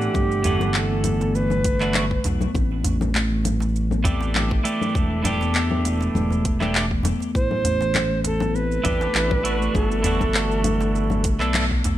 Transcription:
Already playing: clean electric guitar E3 A3 D4 F#5, native american-style wooden flute G4
0.01 shaker
0.14 analog synth bass G1, steel tongue drum A3, kick, low conga, shaker
0.30 steel tongue drum E3, shaker
0.43 clean electric guitar E3 A3 D4, closed hi-hat, djembe bass, shaker
0.47 clean electric guitar F#5
0.60 steel tongue drum A3, djembe slap, low conga, shaker
0.74 native american-style wooden flute A4, clap, shaker
0.91 steel tongue drum B3
1.04 steel tongue drum B3, closed hi-hat, djembe tone, low conga, shaker
1.21 djembe slap, shaker
1.34 steel tongue drum A3, native american-style wooden flute B4, shaker
1.50 djembe tone, low conga, shaker
1.64 steel tongue drum A3, kick, closed hi-hat, shaker
1.80 clean electric guitar E3 A3 D4 F#4, steel tongue drum E3, clap, shaker
1.94 clap, low conga, shaker
2.11 kick
2.24 analog synth bass B1, closed hi-hat, djembe slap, djembe bass, shaker
2.41 steel tongue drum B3, djembe slap, low conga, shaker
2.55 analog synth bass A1, steel tongue drum C4, kick, low conga, shaker
2.71 djembe tone
2.84 steel tongue drum A3, closed hi-hat, djembe bass, shaker
3.01 djembe slap, low conga, shaker
3.15 steel tongue drum A3, clap, shaker
3.31 steel tongue drum E3
3.44 closed hi-hat, djembe tone, low conga, shaker
3.60 steel tongue drum A3, djembe slap, shaker
3.76 shaker
3.91 steel tongue drum B3, low conga, shaker
4.04 clean electric guitar E3 A3 D4 G4, kick, closed hi-hat, djembe bass, shaker
4.21 djembe slap, djembe tone, shaker
4.34 steel tongue drum A3, clap, low conga, shaker
4.51 kick
4.64 clean electric guitar E3 A3 D4 G4, steel tongue drum A3, closed hi-hat, shaker
4.81 steel tongue drum E3, low conga, shaker
4.95 analog synth bass E1, kick, shaker
5.11 steel tongue drum A3
5.22 clean electric guitar E3 A3 D4, closed hi-hat, djembe bass, low conga, shaker
5.26 clean electric guitar G4
5.41 steel tongue drum B3, djembe slap, shaker
5.55 steel tongue drum B3, clap, shaker
5.71 low conga
5.85 steel tongue drum A3, closed hi-hat, djembe tone, shaker
6.01 djembe slap, shaker
6.15 analog synth bass E1, steel tongue drum A3, low conga, shaker
6.30 steel tongue drum E3, djembe tone, shaker
6.45 kick, closed hi-hat, shaker
6.60 clean electric guitar E3 A3 D4 G4, steel tongue drum A3, clap, low conga, shaker
6.75 clap, shaker
6.91 steel tongue drum B3, kick
7.03 steel tongue drum B3, closed hi-hat, djembe slap, djembe bass, low conga, shaker
7.20 djembe slap, shaker
7.35 analog synth bass A1, steel tongue drum A3, native american-style wooden flute C5, kick, shaker
7.51 djembe tone, low conga
7.64 steel tongue drum A3, closed hi-hat, djembe bass, shaker
7.81 steel tongue drum E3, djembe slap, shaker
7.95 clap, low conga, shaker
8.11 steel tongue drum A3
8.24 native american-style wooden flute A4, closed hi-hat, djembe tone, shaker
8.40 steel tongue drum B3, djembe slap, low conga, shaker
8.55 steel tongue drum C4, native american-style wooden flute B4, shaker
8.72 shaker
8.84 analog synth bass A1, clean electric guitar E3 A3 D4 G4, steel tongue drum A3, kick, closed hi-hat, low conga, djembe bass, shaker
9.01 djembe slap, djembe tone, shaker
9.14 analog synth bass A1, steel tongue drum A3, clap, shaker
9.31 steel tongue drum E3, kick, low conga
9.43 clean electric guitar E3 A3 D4 F#4, closed hi-hat, shaker
9.60 steel tongue drum A3, shaker
9.74 analog synth bass G1, native american-style wooden flute G#4, kick, low conga, shaker
9.87 steel tongue drum B3, native american-style wooden flute A4
9.92 shaker
10.02 clean electric guitar E3 A3 D4, steel tongue drum B3, closed hi-hat, djembe bass, shaker
10.06 clean electric guitar F#4
10.21 kick, djembe slap, djembe tone, low conga, shaker
10.34 steel tongue drum A3, clap, shaker
10.51 shaker
10.64 steel tongue drum A3, closed hi-hat, djembe tone, low conga, shaker
10.80 steel tongue drum E3, djembe slap, shaker
10.95 shaker
11.10 steel tongue drum A3, djembe tone, low conga, shaker
11.24 kick, closed hi-hat, shaker
11.39 analog synth bass B1, clean electric guitar E3 A3 D4 A4, steel tongue drum B3, clap, shaker
11.54 steel tongue drum B3, clap, low conga, shaker
11.71 kick
11.84 steel tongue drum A3, closed hi-hat, djembe slap, djembe bass, shaker

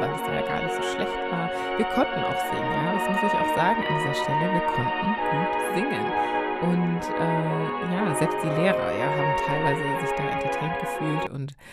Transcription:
Already playing: double bass section F#1, cello section F#2, viola section F#3 C#4, violin section A#4 F#5
0.19 viola section A#3, violin section F#4 C#5
0.65 viola section F#3 C#4, violin section A#4
1.11 viola section A#3, violin section F#4 C#5
1.54 viola section F#3 C#4, violin section A#4 F#5
2.00 viola section A#3, violin section F#4 C#5
2.45 double bass section D#2, cello section D#2, viola section D#3 D#4, violin section D#4 A#4 A#5
2.90 viola section F#3 A#3, violin section F#4 D#5
3.37 viola section D#3 D#4, violin section D#4 A#4
3.81 viola section F#3 A#3, violin section F#4 D#5 B5
4.27 viola section D#3 D#4, violin section D#4 A#4 A#5
4.72 viola section F#3 A#3, violin section F#4 D#5
5.18 double bass section B1, cello section B2, viola section F#3 D#4, violin section G#4 B4 G#5
5.65 viola section G#3 B3, violin section F#4 G#4
6.09 viola section F#3 D#4, violin section G#4 B4
6.54 viola section G#3 B3, violin section F#4 G#4
7.00 viola section F#3 D#4, violin section G#4 B4
7.47 viola section G#3 B3, violin section F#4 G#4 C#5
7.95 double bass section C2, cello section C3, viola section F#3 D#4, violin section G#4 D#5
8.47 viola section G#3 C4, violin section F#4 C5
8.96 double bass section C#2, cello section C#3, viola section F#3 C#4, violin section A#4 C#5 A#5
9.46 viola section A#3, violin section F#4 A#4
9.96 viola section G#3 C#4, violin section G#4 C#5 G#5
10.45 viola section B3, violin section F4 B4
10.97 double bass section F#1, cello section F#2, viola section F#3 C#4, violin section A#4 C#5 G#5

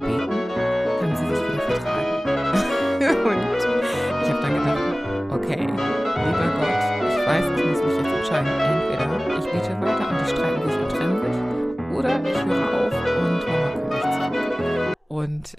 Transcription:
0.00 grand piano F#2, saxophone section F#3 C#4 E4 A4
0.19 saxophone section G#3 C#4 E4 B4
0.27 grand piano F#3 A3 E4, saxophone section A3 F#4
0.31 saxophone section E4 C#5
0.48 saxophone section B3 F#4 A4 C#5
0.56 grand piano B1
0.84 saxophone section F#3 B3 D#4 A4, grand piano A3 B3 D#4
1.01 saxophone section E3 B3 D#4 G#4
1.11 grand piano E2 G#3
1.30 saxophone section G#3 D#4 E4 B4
1.39 grand piano G#3 D#4 E4
1.56 saxophone section A3 D#4 F#4 C#5
1.68 grand piano B1, saxophone section G#3 D#4 E4 B4
1.85 saxophone section B3 E4 G#4 D#5
1.95 grand piano G#3 D#4 E4
2.25 grand piano C#2, saxophone section B3 E4 G#4 C#5
2.36 saxophone section C#4 G#4 B4 E5
2.43 saxophone section C#4 G#4 B4 E5
2.52 grand piano B3 C#4 E4, saxophone section B3 E4 G#4 D#5
2.69 saxophone section A#3 E4 G4 C#5
2.80 grand piano F#2
3.07 grand piano G3 A#3 E4 F#4, saxophone section G3 C#4 E4 A#4
3.24 saxophone section F#3 B3 D#4 G#4
3.36 grand piano B1
3.52 saxophone section F#3 A#3 D#4 B4
3.63 grand piano A#3 B3 D#4
3.80 saxophone section A#3 D#4 F#4 C#5
3.92 grand piano F#1, saxophone section F#3 A#3 D#4 B4
4.09 saxophone section B3 F#4 A#4 D#5
4.21 grand piano A#3 B3 D#4
4.48 grand piano D2 D3, saxophone section A3 D4 F4 C5
4.56 saxophone section C4 F4 A4 E5
4.66 saxophone section C4 F4 A4 E5
4.75 saxophone section C4 F4 A4 D5, grand piano C4 D4 F4
4.91 saxophone section A3 D4 F4 B4
5.04 grand piano G2
5.32 grand piano G3 A3 B3 F4
5.59 grand piano A1 C#3
5.77 saxophone section B3 E4 G#4 C#5
5.87 grand piano G#3 A3 B3 C#4
6.05 saxophone section C#4 G#4 B4 E5
6.15 grand piano E1 G#2, saxophone section D#4 G#4 B4 F#5
6.32 saxophone section C#4 G#4 B4 E5
6.44 grand piano G#3 A3 B3 C#4
6.62 saxophone section D4 G#4 B4 F#5
6.72 grand piano G#2
7.00 grand piano G#3 B3 F#4, saxophone section D4 F#4 A4 E5
7.16 saxophone section B3 F4 G#4 D5
7.28 grand piano C#2 F3
7.47 saxophone section B3 F4 G#4 C#5
7.55 saxophone section G#3 D4 F4 B4, grand piano B3 C#4 D4 F4
7.74 saxophone section F#3 C#4 E4 A4
7.85 grand piano F#2
8.03 saxophone section A3 E4 F#4 C#5
8.12 grand piano A3 E4 F#4
8.32 saxophone section B3 E4 G#4 D#5
8.40 grand piano C#2, saxophone section E4
8.44 saxophone section A3 F#4 C#5
8.59 saxophone section C#4 F#4 A4 E5
8.68 grand piano A3 E4 F#4
8.97 grand piano D#2, saxophone section C#4 F#4 A4 D#5
9.08 saxophone section G#3 C#4 F4 A#4 B4
9.18 saxophone section A3 D#4 F#4 C#5
9.26 saxophone section G#3 C#4, grand piano C#4 D#4 F#4
9.30 saxophone section F4 B4
9.45 saxophone section F#3 B3 E4 C5
9.54 grand piano G#2
9.81 grand piano G#3 C4 E4 F#4, saxophone section C4
9.85 saxophone section F#4 B4 E5
10.00 saxophone section C4 F#4 B4 E5
10.10 grand piano C#2, saxophone section B3 E4 G#4 C#5
10.28 saxophone section G#3 C#4 E4 B4
10.37 grand piano B3 C#4 E4
10.55 saxophone section F#3 B3 D#4 A4
10.66 grand piano G#1, saxophone section E3 B3 C#4 G#4
10.83 saxophone section B3 E4 G#4 C#5
10.93 saxophone section G#3 C#4 E4 B4, grand piano B3 C#4 E4
11.11 saxophone section F#3 B3 D4 A4
11.22 grand piano B1 B2
11.50 grand piano A3 B3 D4
11.78 grand piano E2
12.06 grand piano E3 G#3 C4 D4, saxophone section G#3 D4 G4 C5
12.23 saxophone section G#3 D4 G4 C5
12.34 grand piano A1 C#3, saxophone section B3 E4 G#4 C#5
12.50 saxophone section G#3 C#4 E4 B4
12.63 grand piano G#3 A3 B3 C#4
12.91 grand piano E1, saxophone section B3 E4 G#4 C#5
13.06 saxophone section G#3 C#4 E4 B4
13.19 grand piano G#3 A3 B3 C#4
13.46 grand piano B1, saxophone section A3 D#4 F#4 B4
13.74 grand piano G#3 A3 B3 C#4 D#4
13.90 saxophone section C#4 F#4 A4 D#5
14.02 grand piano F#1 F#2, saxophone section D#4 A4 C#5 F#5
14.20 saxophone section D#4 A4 C#5 F#5
14.30 grand piano G#3 A3 B3 C#4 D#4, saxophone section A3 D#4 F#4 B4
14.50 saxophone section A3 D#4 F#4 B4
14.58 grand piano E2 G#3, saxophone section A3 D#4 F#4 C#5
14.76 saxophone section G#3 D#4 F#4 B4
14.86 grand piano E3 F#3 G#3 D#4

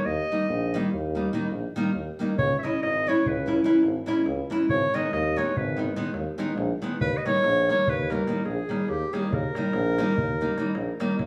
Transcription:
0.05 tuba D#2, clarinet D#5
0.32 nylon-string guitar D#3 G3 A#3 D#4
0.49 tuba A#1
0.74 nylon-string guitar D#3 G3 A#3 D#4
0.93 tuba D#2
1.15 nylon-string guitar D#3 G3 A#3 D#4
1.33 nylon-string guitar D#3 G3 A#3 D#4
1.51 tuba A#1
1.76 nylon-string guitar D#3 G3 A#3 D#4
1.94 tuba D#2
2.19 nylon-string guitar D#3 G3 A#3 D#4
2.38 tuba C#2, clarinet C#5, darbuka dum
2.52 darbuka tek
2.59 clarinet E5
2.63 nylon-string guitar E3 G#3 C#4 E4, clarinet D#5, darbuka tek
2.82 tuba G#1, clarinet D#5, darbuka tek
3.06 nylon-string guitar E3 G#3 C#4 E4, clarinet C#5
3.26 tuba C#2, clarinet B4, darbuka dum
3.46 nylon-string guitar E3 G#3 C#4 E4, darbuka tek
3.57 darbuka tek
3.64 nylon-string guitar E3 G#3 C#4 E4, darbuka tek
3.83 tuba G#1, darbuka tek
3.96 darbuka tek
4.06 nylon-string guitar E3 G#3 C#4 E4, darbuka tek
4.26 tuba C#2, darbuka tek
4.50 nylon-string guitar E3 G#3 C#4 E4, darbuka tek
4.69 tuba G#1, clarinet C#5, darbuka dum
4.82 darbuka tek
4.94 nylon-string guitar D#3 G#3 B3 D#4, clarinet D#5, darbuka tek
5.12 tuba D#2, clarinet D#5, darbuka tek
5.36 nylon-string guitar D#3 G#3 B3 D#4, clarinet C#5, darbuka tek
5.56 tuba G#1, clarinet B4, darbuka dum
5.76 nylon-string guitar D#3 G#3 B3 D#4, darbuka tek
5.88 darbuka tek
5.96 nylon-string guitar D#3 G#3 B3 D#4, darbuka tek
6.13 tuba D#2, darbuka tek
6.27 darbuka tek
6.38 nylon-string guitar D#3 G#3 B3 D#4, darbuka tek
6.56 tuba A#1, darbuka tek
6.82 nylon-string guitar D#3 G#3 B3 D#4, darbuka tek
7.00 tuba D#2, clarinet B4, darbuka dum
7.14 clarinet D#5, darbuka tek
7.26 nylon-string guitar D#3 G3 A#3 D#4, clarinet C#5, darbuka tek
7.44 tuba A#1, darbuka tek
7.69 nylon-string guitar D#3 G3 A#3 D#4, clarinet C#5, darbuka tek
7.86 tuba D#2, clarinet B4, darbuka dum
8.10 nylon-string guitar D#3 G3 A#3 D#4, clarinet A#4, darbuka tek
8.19 darbuka tek
8.27 nylon-string guitar D#3 G3 A#3 D#4, darbuka tek
8.45 tuba A#1, clarinet G#4, darbuka tek
8.59 darbuka tek
8.69 nylon-string guitar D#3 G3 A#3 D#4, darbuka tek
8.88 tuba D#2, clarinet G4, darbuka tek
9.13 nylon-string guitar D#3 G3 A#3 D#4, clarinet G#4, darbuka tek
9.31 tuba D#2, clarinet A#4, darbuka dum
9.44 darbuka tek
9.55 nylon-string guitar D#3 G3 A#3 D#4, darbuka tek
9.64 darbuka tek
9.73 tuba A#1, darbuka tek
9.86 darbuka tek
9.98 nylon-string guitar D#3 G3 A#3 D#4, darbuka tek
10.08 darbuka tek
10.18 tuba D#2, darbuka dum
10.41 nylon-string guitar D#3 G3 A#3 D#4
10.58 nylon-string guitar D#3 G3 A#3 D#4, darbuka tek
10.67 darbuka tek
10.75 tuba A#1, darbuka tek
11.00 nylon-string guitar D#3 G3 A#3 D#4, darbuka tek
11.10 darbuka tek
11.19 tuba D#2, darbuka tek, darbuka dum

